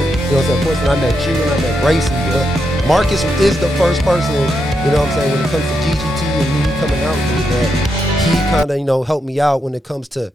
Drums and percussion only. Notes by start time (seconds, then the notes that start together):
0.14 kick, open hi-hat
0.38 open hi-hat
0.62 snare, open hi-hat
0.86 kick, open hi-hat
1.10 kick, open hi-hat
1.35 open hi-hat
1.46 snare
1.58 snare, open hi-hat
1.83 open hi-hat
2.07 kick, open hi-hat
2.31 open hi-hat
2.56 snare, open hi-hat
2.80 kick, open hi-hat
3.04 kick, open hi-hat
3.28 open hi-hat
3.39 snare
3.52 snare, open hi-hat
3.76 open hi-hat
4.00 kick, open hi-hat
4.24 open hi-hat
4.48 snare, open hi-hat
4.72 kick, open hi-hat
4.96 kick, open hi-hat
5.21 open hi-hat
5.45 snare, open hi-hat
5.68 open hi-hat
5.93 kick, open hi-hat
6.16 open hi-hat
6.40 snare, open hi-hat
6.64 kick, open hi-hat
6.88 kick, open hi-hat
7.13 open hi-hat
7.25 snare
7.37 snare
7.50 snare
7.62 snare
7.74 snare
7.85 kick, crash
7.99 tambourine
8.23 tambourine
8.33 snare, tambourine, crash
8.59 tambourine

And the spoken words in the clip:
You know what I'm saying? Of course, then I met you and I met Bracy. Yeah. But Marcus is the first person, you know what I'm saying, when it comes to GGT and me coming out here that he kind of, you know, helped me out when it comes to